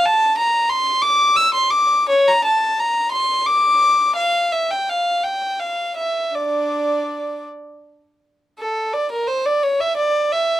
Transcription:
X:1
M:6/8
L:1/16
Q:3/8=57
K:Dm
V:1 name="Violin"
a2 b2 c'2 d'2 e' c' d'2 | ^c b a2 b2 =c'2 d'4 | f2 e g f2 g2 f2 e2 | [Dd]6 z6 |
A2 d B c d ^c e d2 e2 |]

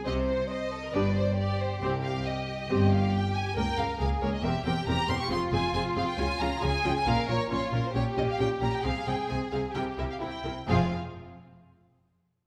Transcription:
X:1
M:4/4
L:1/16
Q:1/4=136
K:Fm
V:1 name="Violin section"
e2 c2 c2 =A B =B2 c2 =d2 c2 | c2 f2 e6 f2 g2 a2 | g2 f2 f2 d e =e2 g2 b2 c' d' | c'2 a2 a2 f g a2 b2 a2 g a |
f2 d2 d2 B c d2 e f g2 b g | f2 g2 a2 f2 g2 =e f g4 | f2 z12 z2 |]
V:2 name="Violin section"
c4 e4 =d4 G4- | G8 G8 | B4 A4 G8 | F12 A4 |
B4 F4 G8 | A8 G4 =E2 z2 | [FA]2 z12 z2 |]
V:3 name="Viola section"
[CG]2 z6 [=DG]2 z6 | [CG]2 z6 [CG]2 z6 | [B,B]2 [B,B]2 [B,B]2 [B,B]2 [CB]2 [CB]2 [CB]2 [CB]2 | [CA]2 [CA]2 [CA]2 [CA]2 [DF]2 [DF]2 [DF]2 [DF]2 |
[DF]2 [DF]2 [DF]2 [DF]2 [DG]2 [DG]2 [DG]2 [DG]2 | [CA]2 [CA]2 [CA]2 [CA]2 [=EB]2 [EB]2 [EB]2 [EB]2 | [F,C]2 z12 z2 |]
V:4 name="Cello section" clef=bass
C,4 z4 G,,4 z4 | C,,4 z4 G,,4 z4 | D,,2 D,,2 D,,2 D,,2 =E,,2 E,,2 E,,2 E,,2 | F,,2 F,,2 F,,2 F,,2 D,2 D,2 D,2 D,2 |
B,,2 B,,2 B,,2 B,,2 B,,2 B,,2 B,,2 B,,2 | C,2 C,2 C,2 C,2 C,2 C,2 C,2 C,2 | F,,2 z12 z2 |]
V:5 name="Double bass section" clef=bass
C,,4 z4 G,,,4 z4 | C,,4 z4 G,,,4 z4 | D,,2 D,,2 D,,2 D,,2 =E,,,2 E,,,2 E,,,2 E,,,2 | F,,,2 F,,,2 F,,,2 F,,,2 D,,2 D,,2 D,,2 D,,2 |
B,,,2 B,,,2 B,,,2 B,,,2 B,,,2 B,,,2 B,,,2 B,,,2 | C,,2 C,,2 C,,2 C,,2 C,,2 C,,2 C,,2 C,,2 | F,,,2 z12 z2 |]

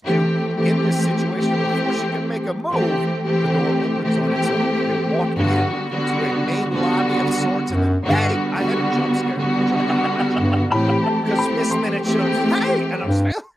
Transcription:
X:1
M:4/4
L:1/16
Q:"Swing 16ths" 1/4=90
K:Ador
V:1 name="Upright piano"
z16 | z16 | z16 | z16 |
b2 a2 b2 c'3 z6 z |]
V:2 name="String section"
[E,A,CG]3 [E,A,CG]4- [E,A,CG] [E,A,CG]6 z2 | [E,A,CG]3 [E,A,CG]4- [E,A,CG] [E,A,CG]6- [E,A,CG] z | [D,G,B,F]3 [D,G,B,F]4- [D,G,B,F] [D,G,B,F]6 z2 | [D,G,B,F]3 [D,G,B,F]4- [D,G,B,F] [D,G,B,F]6- [D,G,B,F] z |
[E,A,CG]3 [E,A,CG]4- [E,A,CG] [E,A,CG]6 z2 |]
V:3 name="Bass clarinet" clef=bass
z16 | z16 | G,,2 z12 F,,2 | G,,2 z12 G,,2 |
A,,2 z12 G,,2 |]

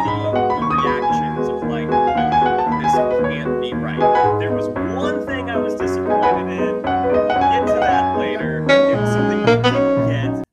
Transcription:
X:1
M:4/4
L:1/16
Q:"Swing" 1/4=230
K:G#m
V:1 name="Grand piano"
b2 [=d^d]2 f2 b2 (3c'2 d'2 c'2 b2 g2- | g8 z4 g2 ^e2 | f2 g2 f2 =a2 b2 g2 d2 B2 | c2 z8 z2 [GBdg]2 [Bfgb]2 |
z16 | z12 [GBdg]2 [Bfgb]2 | z8 f2 B2 [=d^d]2 f2 | g2 B2 d2 [^ef]2 g6- g z |
[K:Ebm] z16 | z16 |]
V:2 name="Grand piano" clef=bass
G,,4 [G,B,F]2 z2 D,,4 [G,B,F]2 z2 | D,,4 [G,B,F]2 z2 [D,,D,]4 [G,B,F]2 z2 | D,,4 [G,B,F]2 z2 D,,4 [G,B,F]2 z2 | D,,4 [G,B,F]2 z2 D,,4 [G,B,F]2 z2 |
[G,,G,]4 [G,B,D]2 z2 [F,,F,]4 [G,B,D]2 z2 | F,,4 [G,B,D]2 z2 [F,,F,]4 [G,B,D]2 z2 | [F,,F,]4 [G,B,D]2 z2 F,,4 [G,B,D]2 z2 | F,,4 [G,B,D]2 z2 F,,4 [G,B,D]2 z2 |
[K:Ebm] [E,,E,]4 [G,DE]2 z2 B,,,4 [G,DE]2 z2 | B,,,4 [G,DE]2 z2 B,,,4 [G,DE]2 z2 |]
V:3 name="Tenor saxophone"
z16 | z16 | z16 | z16 |
z16 | z16 | z16 | z16 |
[K:Ebm] z4 D4 A,8 | B,2 C2 D6 z6 |]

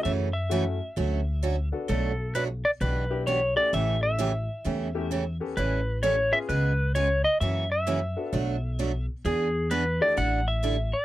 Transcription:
X:1
M:4/4
L:1/8
Q:"Swing" 1/4=130
K:Amix
V:1 name="Electric slide guitar"
e e6 z | A2 B d B2 c d | e e6 z | B2 c e B2 c _e |
e e6 z | ^G2 B d f e2 d |]
V:2 name="Upright piano"
z2 [A,CEF] z4 [B,DFA] | z4 z [B,DEG] z [A,CEG]- | [A,CEG]2 z3 [A,CEG] z [B,CGA] | z3 [B,C=F^G] z4 |
z3 [B,DFA] z4 | z3 [A,DEG] z4 |]
V:3 name="Steel-string acoustic guitar"
[C,E,A,CF] z [C,E,A,CF] z [D,F,A,CF] z [D,F,A,CF] z | [B,,F,A,DF] z [B,,F,A,DF] z [B,,E,B,DG] z [B,,E,B,DG] z | [C,E,A,CG] z [C,E,A,CG] z [C,E,A,CG] z [C,E,A,CG] z | [E,G,CEA] z [E,G,CEA] z [C,^G,B,^E^G] z [C,G,B,EG] z |
[C,E,^A,CF] z [C,E,A,CF] z [B,,F,=A,DF] z [B,,F,A,DF] z | [E,B,D^G] z [E,B,DG] z [D,=G,DEA] z [D,G,DEA] z |]
V:4 name="Upright bass" clef=bass
F,,4 D,,4 | B,,,4 B,,,4 | A,,,4 E,,4 | A,,,4 C,,4 |
F,,4 B,,,4 | E,,4 A,,,4 |]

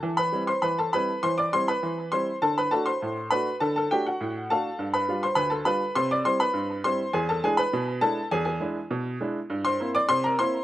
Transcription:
X:1
M:2/4
L:1/16
Q:1/4=101
K:C
V:1 name="Upright piano"
A [Bb]2 [cc'] [Bb] [Aa] [Bb]2 | [cc'] [dd'] [cc'] [Bb]3 [cc']2 | [Aa] [Bb] [Aa] [cc']3 [Bb]2 | [Aa] [Aa] [Gg] [^F^f]3 [A=fa]2- |
[Afa] [Bb]2 [cc'] [Bb] [Aa] [Bb]2 | [cc'] [dd'] [cc'] [Bb]3 [cc']2 | [^G^g] [Aa] [Gg] [Bb]3 [Aa]2 | [^G^g] [Gg] z6 |
[K:Cmix] z [cc']2 [dd'] [cc'] [Bb] [cc']2 |]
V:2 name="Upright piano"
E,2 [G,CE]2 E,2 [G,CE]2 | E,2 [G,CE]2 E,2 [G,CE]2 | D,2 [A,D^F]2 A,,2 [A,DF]2 | D,2 [A,D^F]2 A,,2 [A,DF]2 |
G,,2 [G,DF]2 D,,2 [G,DF]2 | C,2 [G,CE]2 G,,2 [G,CE]2 | E,,2 [^G,DE]2 B,,2 [G,DE]2 | E,,2 [^G,DE]2 B,,2 [G,DE]2 |
[K:Cmix] G,,2 [B,CE]2 C,2 [B,CE]2 |]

